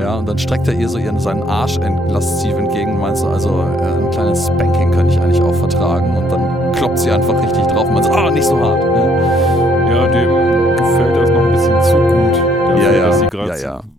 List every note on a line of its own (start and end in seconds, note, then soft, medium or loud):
0.00 13.29 F2 medium
0.00 13.29 C3 medium
0.00 13.29 F4 medium
0.00 13.29 C5 medium
0.00 13.29 G5 medium
0.53 0.99 F4 medium
0.97 1.43 G4 medium
1.42 2.02 G#4 loud
2.00 2.10 A#4 medium
2.09 2.20 G#4 medium
2.18 2.31 G4 medium
2.30 2.37 G#4 medium
2.35 3.70 G4 loud
3.70 4.20 G4 medium
4.19 5.10 F4 medium
5.11 5.98 F4 medium
7.86 8.33 G4 medium
8.31 8.77 G#4 medium
8.76 9.66 A#4 loud
9.69 10.59 C5 loud
10.58 11.50 A#4 loud
11.48 13.29 C5 loud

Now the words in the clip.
Ja, und dann streckt er ihr so ihren, seinen Arsch lasziv entgegen und meinst du, also äh, ein kleines Spanking könnte ich eigentlich auch vertragen und dann kloppt sie einfach richtig drauf und meinst, ah, oh, nicht so hart. Ja? Ja, dem gefällt das noch ein bisschen zu gut dafür, ja, ja. dass sie gerade ja,